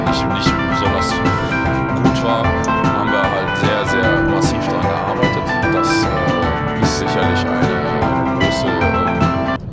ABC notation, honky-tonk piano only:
X:1
M:4/4
L:1/8
Q:"Swing" 1/4=151
K:G
V:1 name="Honky-tonk piano"
[ceg] [ceg] [cg] [ceg] [ceg] [ceg] [ceg] [ceg] | [ceg] [ceg] [ceg] [ceg] [ceg] [ceg] [ceg] [ceg] | [Bdg] [Bdg] [Bdg] [Bdg] [Bdg] [Bdg] [Bdg] [Bdg] | [Bdg] [Bdg] [Bdg] [Bdg] [Bdg] [Bdg] [Bdg] [Bdg] |
[Adf] [Adf] [Adf] [Adf] [Adf] [Adf] [Adf] [Adf] | [ceg] [ceg] [ceg] [ceg] [ceg] [ceg] [ceg] [ceg] |]